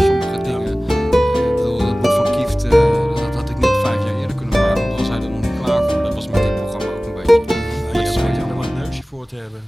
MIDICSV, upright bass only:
0, 0, Header, 1, 2, 480
1, 0, Start_track
1, 0, Tempo, 455235
1, 934, Time_signature, 4, 2, 24, 8
1, 9502, End_track
2, 0, Start_track
2, 0, Title_t, "Upright bass"
2, 0, Program_c, 0, 32
2, 0, Note_on_c, 0, 41, 91
2, 657, Note_off_c, 0, 41, 0
2, 700, Note_on_c, 0, 34, 86
2, 920, Note_off_c, 0, 34, 0
2, 933, Note_on_c, 0, 38, 94
2, 1156, Note_off_c, 0, 38, 0
2, 1174, Note_on_c, 0, 38, 72
2, 1852, Note_off_c, 0, 38, 0
2, 1893, Note_on_c, 0, 31, 91
2, 2571, Note_off_c, 0, 31, 0
2, 2611, Note_on_c, 0, 31, 85
2, 2836, Note_off_c, 0, 31, 0
2, 2850, Note_on_c, 0, 36, 96
2, 3075, Note_off_c, 0, 36, 0
2, 3087, Note_on_c, 0, 36, 83
2, 3769, Note_off_c, 0, 36, 0
2, 3809, Note_on_c, 0, 43, 91
2, 4489, Note_off_c, 0, 43, 0
2, 4527, Note_on_c, 0, 36, 86
2, 4753, Note_off_c, 0, 36, 0
2, 4764, Note_on_c, 0, 33, 101
2, 4992, Note_off_c, 0, 33, 0
2, 5006, Note_on_c, 0, 33, 75
2, 5687, Note_off_c, 0, 33, 0
2, 5723, Note_on_c, 0, 38, 83
2, 6405, Note_off_c, 0, 38, 0
2, 6443, Note_on_c, 0, 38, 77
2, 6671, Note_off_c, 0, 38, 0
2, 6685, Note_on_c, 0, 31, 101
2, 6912, Note_off_c, 0, 31, 0
2, 6924, Note_on_c, 0, 31, 74
2, 7606, Note_off_c, 0, 31, 0
2, 7640, Note_on_c, 0, 38, 88
2, 8324, Note_off_c, 0, 38, 0
2, 8366, Note_on_c, 0, 31, 80
2, 8592, Note_off_c, 0, 31, 0
2, 8608, Note_on_c, 0, 36, 101
2, 8833, Note_off_c, 0, 36, 0
2, 8844, Note_on_c, 0, 36, 74
2, 9502, Note_off_c, 0, 36, 0
2, 9502, End_track
0, 0, End_of_file